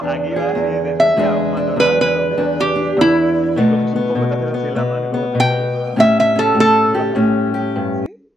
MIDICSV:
0, 0, Header, 1, 3, 480
1, 0, Start_track
1, 0, Tempo, 598802
1, 943, Time_signature, 4, 2, 24, 8
1, 6463, End_track
2, 0, Start_track
2, 0, Title_t, "Resonator guitar played with a steel bar"
2, 0, Program_c, 0, 25
2, 800, Note_on_c, 0, 76, 75
2, 1413, Note_off_c, 0, 76, 0
2, 1442, Note_on_c, 0, 71, 97
2, 1588, Note_off_c, 0, 71, 0
2, 1612, Note_on_c, 0, 71, 81
2, 2064, Note_off_c, 0, 71, 0
2, 2088, Note_on_c, 0, 67, 88
2, 2387, Note_off_c, 0, 67, 0
2, 2413, Note_on_c, 0, 64, 93
2, 2865, Note_off_c, 0, 64, 0
2, 4328, Note_on_c, 0, 79, 105
2, 4781, Note_off_c, 0, 79, 0
2, 4810, Note_on_c, 0, 76, 98
2, 4952, Note_off_c, 0, 76, 0
2, 4969, Note_on_c, 0, 76, 88
2, 5111, Note_off_c, 0, 76, 0
2, 5121, Note_on_c, 0, 69, 89
2, 5267, Note_off_c, 0, 69, 0
2, 5293, Note_on_c, 0, 69, 114
2, 5580, Note_off_c, 0, 69, 0
2, 6463, End_track
3, 0, Start_track
3, 0, Title_t, "Steel-string acoustic guitar"
3, 0, Program_c, 1, 25
3, 0, Note_on_c, 1, 40, 75
3, 0, Note_on_c, 1, 56, 63
3, 0, Note_on_c, 1, 62, 59
3, 290, Note_on_c, 1, 68, 64
3, 432, Note_off_c, 1, 40, 0
3, 441, Note_on_c, 1, 40, 76
3, 917, Note_off_c, 1, 62, 0
3, 921, Note_off_c, 1, 68, 0
3, 923, Note_off_c, 1, 56, 0
3, 924, Note_off_c, 1, 40, 0
3, 934, Note_on_c, 1, 40, 81
3, 941, Note_on_c, 1, 56, 66
3, 945, Note_on_c, 1, 62, 62
3, 956, Note_on_c, 1, 68, 74
3, 1249, Note_off_c, 1, 62, 0
3, 1258, Note_on_c, 1, 62, 67
3, 1403, Note_off_c, 1, 40, 0
3, 1413, Note_on_c, 1, 40, 75
3, 1742, Note_off_c, 1, 68, 0
3, 1894, Note_off_c, 1, 40, 0
3, 1894, Note_off_c, 1, 62, 0
3, 1903, Note_on_c, 1, 40, 75
3, 1905, Note_on_c, 1, 62, 65
3, 2200, Note_off_c, 1, 62, 0
3, 2210, Note_on_c, 1, 62, 64
3, 2369, Note_off_c, 1, 40, 0
3, 2379, Note_on_c, 1, 40, 77
3, 2841, Note_off_c, 1, 62, 0
3, 2843, Note_off_c, 1, 56, 0
3, 2856, Note_on_c, 1, 47, 76
3, 2861, Note_off_c, 1, 40, 0
3, 2865, Note_on_c, 1, 57, 64
3, 2867, Note_on_c, 1, 59, 71
3, 3163, Note_off_c, 1, 59, 0
3, 3172, Note_on_c, 1, 59, 65
3, 3319, Note_off_c, 1, 47, 0
3, 3328, Note_on_c, 1, 47, 72
3, 3630, Note_off_c, 1, 59, 0
3, 3639, Note_on_c, 1, 59, 65
3, 3800, Note_off_c, 1, 47, 0
3, 3807, Note_off_c, 1, 59, 0
3, 3809, Note_on_c, 1, 47, 67
3, 3817, Note_on_c, 1, 59, 68
3, 4109, Note_off_c, 1, 59, 0
3, 4118, Note_on_c, 1, 59, 71
3, 4277, Note_off_c, 1, 47, 0
3, 4286, Note_on_c, 1, 47, 68
3, 4754, Note_off_c, 1, 47, 0
3, 4764, Note_off_c, 1, 57, 0
3, 4775, Note_off_c, 1, 59, 0
3, 4780, Note_on_c, 1, 45, 76
3, 4785, Note_on_c, 1, 61, 62
3, 4797, Note_on_c, 1, 67, 70
3, 5085, Note_off_c, 1, 61, 0
3, 5095, Note_on_c, 1, 61, 63
3, 5238, Note_off_c, 1, 45, 0
3, 5247, Note_on_c, 1, 45, 83
3, 5558, Note_off_c, 1, 67, 0
3, 5568, Note_on_c, 1, 67, 72
3, 5721, Note_off_c, 1, 45, 0
3, 5727, Note_off_c, 1, 61, 0
3, 5731, Note_on_c, 1, 45, 77
3, 5737, Note_on_c, 1, 61, 63
3, 6034, Note_off_c, 1, 67, 0
3, 6044, Note_on_c, 1, 67, 75
3, 6218, Note_on_c, 1, 43, 70
3, 6463, Note_off_c, 1, 43, 0
3, 6463, Note_off_c, 1, 45, 0
3, 6463, Note_off_c, 1, 61, 0
3, 6463, Note_off_c, 1, 67, 0
3, 6463, End_track
0, 0, End_of_file